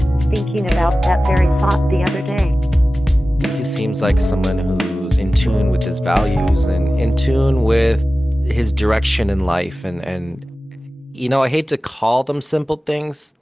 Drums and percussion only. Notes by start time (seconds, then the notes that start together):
0.00 shaker
0.21 shaker
0.36 closed hi-hat, shaker
0.57 shaker
0.68 finger snap, shaker
0.72 snare
0.91 shaker
1.03 closed hi-hat, shaker
1.25 shaker
1.37 kick, shaker
1.59 shaker
1.71 closed hi-hat, shaker
2.06 snare, shaker
2.27 shaker
2.38 kick, closed hi-hat, shaker
2.62 shaker
2.72 kick, shaker
2.94 shaker
3.07 kick, closed hi-hat, shaker
3.40 shaker
3.44 snare
3.64 shaker
3.76 closed hi-hat, shaker
4.10 kick
4.44 closed hi-hat
4.80 snare
5.11 kick, closed hi-hat
5.33 kick
5.81 closed hi-hat
6.17 snare
6.48 kick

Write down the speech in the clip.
thinking about that very thought the other day. He seems like someone who's in tune with his values and in tune with his direction in life and and you know, I hate to call them simple things.